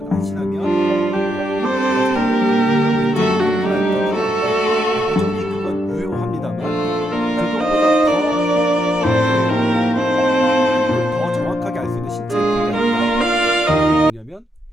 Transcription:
Already playing: A3 D4 D5
0.11 G2
0.38 G3
0.61 F3 D4 F4
0.90 D5
1.13 G3 D4 G4
1.39 D5
1.63 C4 A4 C5 D6
1.91 G4
2.15 A#3 D4 G4 A#4
2.41 G3
2.66 D3
2.92 G3
3.15 F#2 A3 F#4 A4
3.39 F#3 A3 D4 F#4
3.63 G3 D#4 G4
3.68 D4
3.94 C5
4.13 A3 F#4 A4
4.42 D5
4.67 C6
4.91 A4
5.16 G2
5.40 G3
5.65 D4
5.89 A#4
6.12 A#2
6.37 F3
6.61 A3 D4 F4 A4
6.86 F4
7.10 A#3 D4 F4 A#4
7.37 D5
7.59 D#4 C5 D#5 F5
7.84 F4
8.07 D4 A#4 D5
8.32 F3
8.56 A#3
8.78 F3
9.01 A2 C4 A4 C5
9.27 F3
9.49 A#3 D#4 G4 A#4
9.74 F4
9.96 C4 D#4 A4 C5
10.18 D#5
10.41 F5
10.66 F4
10.89 A#2
11.12 F3
11.36 D4
11.60 F4
11.82 A#2
12.07 A#3
12.30 G#3 D4 F4 G#4
12.54 F4
12.75 A#3 F4 A#4
13.00 D5
13.21 F4 D5 F5
13.44 A#4
13.67 D#2 D#4 A#4 D#5
13.92 A#3

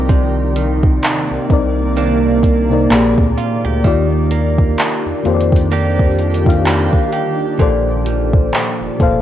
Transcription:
Already playing: C2 C3 D#3 A#3 C4 D#4 G4 A#4 D5
0.09 C3, kick, closed hi-hat
0.56 D#3, closed hi-hat
0.83 kick
1.03 clap, closed hi-hat
1.31 C2
1.49 C2 C3 C4 D#4 A#4, kick, closed hi-hat
1.53 D5
1.97 D#3 A#3 D4, closed hi-hat
2.43 kick, closed hi-hat
2.70 C3 C4 D#4 A#4
2.74 D5
2.89 A#1 A#2 A#3 C4 G4 G#4, clap, closed hi-hat
2.94 D5
3.18 D2, kick
3.38 F4, closed hi-hat
3.65 D2 G4
3.83 D#2 D#3 A#3 D4 F4 G4, kick, closed hi-hat
3.87 D5
4.31 A#3, closed hi-hat
4.58 kick
4.78 clap, closed hi-hat
5.06 F2
5.23 F2 D#3 A#3 F4 G4, closed hi-hat
5.28 C5
5.34 D5
5.41 closed hi-hat
5.52 kick, closed hi-hat
5.72 A#3 D4 G4, closed hi-hat
5.99 kick
6.19 closed hi-hat
6.34 closed hi-hat
6.44 D#3 A#3 F4 G4, kick
6.49 F5, closed hi-hat
6.66 A#3 D4 G4, clap, closed hi-hat
6.93 kick
7.12 G4, closed hi-hat
7.58 A#1 A#2 A#3 A4 C5 D5, kick, closed hi-hat
7.62 D5
8.06 F3, closed hi-hat
8.33 kick
8.53 clap, closed hi-hat
8.81 F1
8.99 F1 A#2 A#3 A4 C5, kick, closed hi-hat
9.03 F5

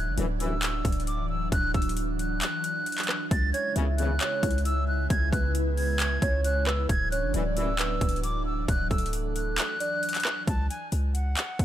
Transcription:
Already playing: E3 F#3 D4 F#6
0.07 F#1
0.18 D1 A1 F#2 E3, closed hi-hat
0.40 A1 F#2 E3 E6, closed hi-hat
0.63 clap, closed hi-hat
0.85 D1, kick, closed hi-hat
0.92 closed hi-hat
1.00 closed hi-hat
1.07 D6, closed hi-hat
1.29 E6
1.52 D1 F#6, kick, closed hi-hat
1.74 D1 E6, kick, closed hi-hat
1.82 closed hi-hat
1.89 closed hi-hat
1.97 closed hi-hat
2.19 F#6, closed hi-hat
2.42 clap, closed hi-hat
2.64 closed hi-hat
2.86 closed hi-hat
2.92 closed hi-hat
2.98 clap, closed hi-hat
3.03 closed hi-hat
3.09 cross-stick, clap
3.31 C#2 C#3 G#3 E4 A6, kick, closed hi-hat
3.53 C#5 G#6, closed hi-hat
3.76 G#1 C#2 E2 C#3 E5, closed hi-hat
3.98 G#1 E2 C#3 F#6, closed hi-hat
4.21 C#5, clap, closed hi-hat
4.43 C#2, kick, closed hi-hat
4.51 closed hi-hat
4.58 closed hi-hat
4.65 E6, closed hi-hat
4.88 F#6
5.10 C#2 G#6, kick, closed hi-hat
5.33 C#2 B4 F#6, kick, closed hi-hat
5.55 closed hi-hat
5.77 G#6, open hi-hat
6.00 clap, closed hi-hat
6.22 C#2 C#5, kick, closed hi-hat
6.44 C#5 F#6, closed hi-hat
6.67 B4 E6, cross-stick, clap
6.89 D1 E3 F#3 D4 G#6, kick, closed hi-hat
7.11 C#5 F#6, closed hi-hat
7.24 F#1
7.34 D1 A1 F#2 E3 D5, closed hi-hat
7.56 A1 F#2 E3 E6, closed hi-hat
7.79 B4, clap, closed hi-hat
8.01 D1, kick, closed hi-hat
8.09 closed hi-hat
8.16 closed hi-hat
8.23 D6, closed hi-hat
8.46 E6
8.68 D1 F#6, kick, closed hi-hat
8.91 D1 A4 E6, kick, closed hi-hat
8.98 closed hi-hat
9.06 closed hi-hat
9.13 closed hi-hat
9.36 F#6, closed hi-hat
9.58 clap, closed hi-hat
9.80 D5, closed hi-hat
10.03 closed hi-hat
10.09 closed hi-hat
10.15 clap, closed hi-hat
10.20 closed hi-hat
10.25 cross-stick, clap
10.47 C#2 A5, kick, closed hi-hat
10.70 G#5, closed hi-hat
10.92 C#2, closed hi-hat
11.14 F#5, closed hi-hat
11.37 clap, closed hi-hat
11.59 C#2, kick, closed hi-hat

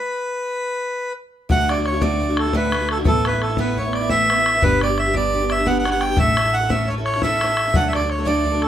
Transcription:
Already playing: B4
1.49 D2 A2 D3 A3 D4 F#4 F#5, bodhran
1.69 D3 A3 D4 F#4 D5, bodhran
1.77 D3 A3 D4 F#4
1.86 C#5, bodhran
1.93 D3 A3 D4 F#4
2.00 D2 A2 D3 A3 D4 F#4 D5, bodhran
2.20 D3 A3 D4 F#4, bodhran
2.29 D3 A3 D4 F#4
2.37 A4, bodhran
2.45 D3 A3 D4 F#4
2.53 D2 A2 D3 A3 D4 F#4 B4, bodhran
2.71 D3 A3 D4 F#4, bodhran
2.81 D3 A3 D4 F#4
2.89 A4, bodhran
2.97 D3 A3 D4 F#4
3.05 A1 A2 E3 A3 B3 E4 A4, bodhran
3.24 E3 A3 B3 E4 B4, bodhran
3.33 A3 B3 E4
3.42 A4, bodhran
3.49 A3 B3 E4
3.57 A2 E3 A3 B3 E4 B4, bodhran
3.77 E3 A3 B3 E4 C#5, bodhran
3.84 A3 B3 E4
3.93 D5, bodhran
4.01 A3 B3 E4
4.10 A2 E3 A3 B3 E4 E5, bodhran
4.30 E3 A3 B3 E4, bodhran
4.38 A3 B3 E4
4.46 bodhran
4.55 A3 B3 E4
4.61 G1 G3 B3 D4 G4 B4, bodhran
4.81 G3 B3 D4 G4 D5, bodhran
4.89 B3 D4 G4
4.98 E5, bodhran
5.06 B3 D4 G4
5.13 G3 B3 D4 G4 D5, bodhran
5.32 G3 B3 D4 G4, bodhran
5.41 B3 D4 G4
5.50 E5, bodhran
5.57 B3 D4 G4
5.66 G3 B3 D4 G4 F#5, bodhran
5.79 F#5
5.84 G3 B3 D4 G4, bodhran
5.91 B3 D4 G4 F#5
6.00 G5, bodhran
6.09 B3 D4 G4
6.16 A1 A2 A3 C#4 E4 A4 E5, bodhran
6.35 A3 C#4 E4 A4, bodhran
6.44 C#4 E4 A4
6.54 F#5
6.61 C#4 E4 A4
6.69 A2 A3 C#4 E4 A4 E5, bodhran
6.87 A3 C#5, bodhran
6.91 C#4 E4 A4
6.98 C#4 E4 A4
7.05 C#5, bodhran
7.14 C#4 E4 A4, bodhran
7.22 A2 A3 C#4 E4 A4 E5, bodhran
7.41 A3 C#4 E4 A4, bodhran
7.50 C#4 E4 A4
7.57 bodhran
7.66 C#4 E4 A4
7.74 D2 A2 F#3 A3 D4 A4 F#5, bodhran
7.88 E5
7.93 F#3 A3 D4 A4 D5, bodhran
8.01 F#3 A3 D4 A4
8.10 C#5, bodhran
8.19 F#3 A3 D4 A4
8.25 D2 A2 F#3 A3 D4 A4 D5, bodhran
8.44 F#3 A3 D4 A4, bodhran
8.52 F#3 A3 D4 A4
8.62 A4, bodhran

